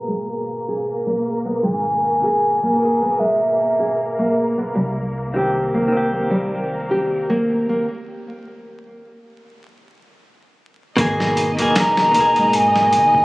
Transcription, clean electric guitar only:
0, 0, Header, 1, 2, 480
1, 0, Start_track
1, 0, Key_signature, 5, "minor"
1, 0, Tempo, 779221
1, 1006, Time_signature, 4, 2, 24, 8
1, 8156, End_track
2, 0, Start_track
2, 0, Title_t, "Clean electric guitar"
2, 0, Program_c, 0, 27
2, 0, Note_on_c, 0, 47, 62
2, 0, Note_on_c, 0, 68, 63
2, 0, Note_on_c, 0, 70, 56
2, 1335, Note_off_c, 0, 47, 0
2, 1349, Note_off_c, 0, 70, 0
2, 1362, Note_off_c, 0, 68, 0
2, 1367, Note_on_c, 0, 47, 64
2, 1381, Note_on_c, 0, 70, 59
2, 1393, Note_on_c, 0, 68, 70
2, 1689, Note_off_c, 0, 47, 0
2, 1697, Note_on_c, 0, 47, 62
2, 1702, Note_off_c, 0, 70, 0
2, 1707, Note_off_c, 0, 68, 0
2, 1723, Note_on_c, 0, 70, 56
2, 1753, Note_on_c, 0, 68, 69
2, 2898, Note_off_c, 0, 47, 0
2, 2912, Note_off_c, 0, 70, 0
2, 2927, Note_off_c, 0, 68, 0
2, 3289, Note_on_c, 0, 51, 62
2, 3303, Note_on_c, 0, 60, 55
2, 3317, Note_on_c, 0, 67, 73
2, 3614, Note_off_c, 0, 51, 0
2, 3621, Note_on_c, 0, 51, 65
2, 3623, Note_off_c, 0, 60, 0
2, 3630, Note_off_c, 0, 67, 0
2, 3649, Note_on_c, 0, 60, 57
2, 3676, Note_on_c, 0, 67, 68
2, 4834, Note_off_c, 0, 51, 0
2, 4847, Note_off_c, 0, 60, 0
2, 4861, Note_off_c, 0, 67, 0
2, 6755, Note_on_c, 0, 47, 97
2, 6769, Note_on_c, 0, 58, 85
2, 6782, Note_on_c, 0, 68, 109
2, 7080, Note_off_c, 0, 47, 0
2, 7087, Note_off_c, 0, 58, 0
2, 7093, Note_off_c, 0, 68, 0
2, 7127, Note_on_c, 0, 47, 73
2, 7140, Note_on_c, 0, 58, 66
2, 7155, Note_on_c, 0, 68, 78
2, 7454, Note_off_c, 0, 47, 0
2, 7461, Note_off_c, 0, 58, 0
2, 7462, Note_on_c, 0, 47, 75
2, 7469, Note_off_c, 0, 68, 0
2, 7490, Note_on_c, 0, 58, 65
2, 7518, Note_on_c, 0, 68, 81
2, 8156, Note_off_c, 0, 47, 0
2, 8156, Note_off_c, 0, 58, 0
2, 8156, Note_off_c, 0, 68, 0
2, 8156, End_track
0, 0, End_of_file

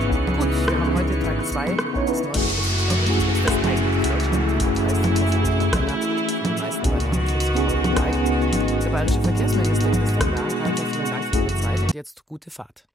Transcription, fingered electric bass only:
0, 0, Header, 1, 2, 480
1, 0, Start_track
1, 0, Tempo, 560748
1, 97, Time_signature, 4, 2, 24, 8
1, 10199, End_track
2, 0, Start_track
2, 0, Title_t, "Fingered electric bass"
2, 0, Program_c, 0, 33
2, 96, Note_on_c, 0, 37, 92
2, 1019, Note_off_c, 0, 37, 0
2, 1053, Note_on_c, 0, 32, 91
2, 1160, Note_off_c, 0, 32, 0
2, 2012, Note_on_c, 0, 30, 93
2, 2937, Note_off_c, 0, 30, 0
2, 2979, Note_on_c, 0, 30, 90
2, 3421, Note_off_c, 0, 30, 0
2, 3452, Note_on_c, 0, 37, 108
2, 3897, Note_off_c, 0, 37, 0
2, 3939, Note_on_c, 0, 30, 98
2, 4861, Note_off_c, 0, 30, 0
2, 4899, Note_on_c, 0, 37, 98
2, 5004, Note_off_c, 0, 37, 0
2, 5858, Note_on_c, 0, 37, 96
2, 6780, Note_off_c, 0, 37, 0
2, 6821, Note_on_c, 0, 37, 98
2, 7262, Note_off_c, 0, 37, 0
2, 7294, Note_on_c, 0, 32, 104
2, 7739, Note_off_c, 0, 32, 0
2, 7775, Note_on_c, 0, 32, 93
2, 8699, Note_off_c, 0, 32, 0
2, 8735, Note_on_c, 0, 39, 94
2, 8842, Note_off_c, 0, 39, 0
2, 9696, Note_on_c, 0, 30, 97
2, 10199, Note_off_c, 0, 30, 0
2, 10199, End_track
0, 0, End_of_file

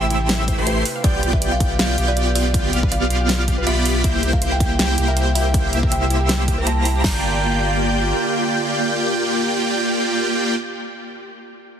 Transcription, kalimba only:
0, 0, Header, 1, 2, 480
1, 0, Start_track
1, 0, Tempo, 375000
1, 1334, Time_signature, 4, 2, 24, 8
1, 15100, End_track
2, 0, Start_track
2, 0, Title_t, "Kalimba"
2, 0, Program_c, 0, 108
2, 855, Note_on_c, 0, 71, 94
2, 1156, Note_off_c, 0, 71, 0
2, 1332, Note_on_c, 0, 74, 96
2, 1557, Note_off_c, 0, 74, 0
2, 1705, Note_on_c, 0, 76, 88
2, 1845, Note_off_c, 0, 76, 0
2, 1944, Note_on_c, 0, 77, 99
2, 2166, Note_off_c, 0, 77, 0
2, 2294, Note_on_c, 0, 77, 92
2, 2518, Note_off_c, 0, 77, 0
2, 2665, Note_on_c, 0, 74, 99
2, 2886, Note_off_c, 0, 74, 0
2, 3012, Note_on_c, 0, 74, 94
2, 3237, Note_off_c, 0, 74, 0
2, 3733, Note_on_c, 0, 77, 89
2, 3958, Note_off_c, 0, 77, 0
2, 4695, Note_on_c, 0, 76, 96
2, 4997, Note_off_c, 0, 76, 0
2, 5175, Note_on_c, 0, 76, 95
2, 5399, Note_off_c, 0, 76, 0
2, 5545, Note_on_c, 0, 77, 92
2, 5685, Note_off_c, 0, 77, 0
2, 5787, Note_on_c, 0, 79, 96
2, 6007, Note_off_c, 0, 79, 0
2, 6137, Note_on_c, 0, 79, 96
2, 6359, Note_off_c, 0, 79, 0
2, 6506, Note_on_c, 0, 76, 99
2, 6726, Note_off_c, 0, 76, 0
2, 6851, Note_on_c, 0, 76, 96
2, 7077, Note_off_c, 0, 76, 0
2, 7574, Note_on_c, 0, 79, 92
2, 7798, Note_off_c, 0, 79, 0
2, 8535, Note_on_c, 0, 81, 92
2, 8837, Note_off_c, 0, 81, 0
2, 9011, Note_on_c, 0, 82, 90
2, 13507, Note_off_c, 0, 82, 0
2, 15100, End_track
0, 0, End_of_file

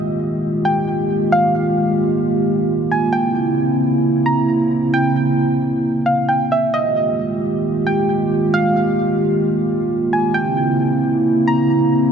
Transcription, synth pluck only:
0, 0, Header, 1, 2, 480
1, 0, Start_track
1, 0, Key_signature, -4, "minor"
1, 0, Tempo, 451128
1, 1411, Time_signature, 4, 2, 24, 8
1, 12885, End_track
2, 0, Start_track
2, 0, Title_t, "Synth pluck"
2, 0, Program_c, 0, 84
2, 0, Note_on_c, 0, 75, 100
2, 646, Note_off_c, 0, 75, 0
2, 692, Note_on_c, 0, 79, 80
2, 1369, Note_off_c, 0, 79, 0
2, 1408, Note_on_c, 0, 77, 109
2, 2327, Note_off_c, 0, 77, 0
2, 3101, Note_on_c, 0, 80, 71
2, 3324, Note_off_c, 0, 80, 0
2, 3325, Note_on_c, 0, 79, 85
2, 4486, Note_off_c, 0, 79, 0
2, 4531, Note_on_c, 0, 82, 75
2, 5208, Note_off_c, 0, 82, 0
2, 5252, Note_on_c, 0, 79, 98
2, 6409, Note_off_c, 0, 79, 0
2, 6447, Note_on_c, 0, 77, 76
2, 6677, Note_off_c, 0, 77, 0
2, 6688, Note_on_c, 0, 79, 75
2, 6917, Note_off_c, 0, 79, 0
2, 6935, Note_on_c, 0, 76, 79
2, 7161, Note_off_c, 0, 76, 0
2, 7168, Note_on_c, 0, 75, 98
2, 8327, Note_off_c, 0, 75, 0
2, 8369, Note_on_c, 0, 79, 82
2, 9047, Note_off_c, 0, 79, 0
2, 9084, Note_on_c, 0, 77, 110
2, 10005, Note_off_c, 0, 77, 0
2, 10778, Note_on_c, 0, 80, 77
2, 11003, Note_off_c, 0, 80, 0
2, 11005, Note_on_c, 0, 79, 83
2, 12165, Note_off_c, 0, 79, 0
2, 12209, Note_on_c, 0, 82, 79
2, 12885, Note_off_c, 0, 82, 0
2, 12885, End_track
0, 0, End_of_file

